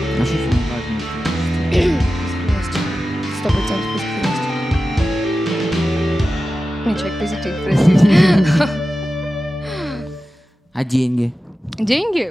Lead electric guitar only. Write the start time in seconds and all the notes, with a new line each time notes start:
0.03 A4
3.50 C6
3.99 G5
4.26 A5
4.49 G5
4.74 G5
5.00 C#5
5.24 G4
5.47 A4
5.72 G4
5.97 G4
6.97 D5
7.20 F5
7.32 D5
7.45 C5
7.58 A4
7.71 C5
7.83 A4
7.95 D5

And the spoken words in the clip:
А что самое важное в творчестве? Искренность. Сто процентов искренность. Не человек позитив, простите. А деньги? Деньги?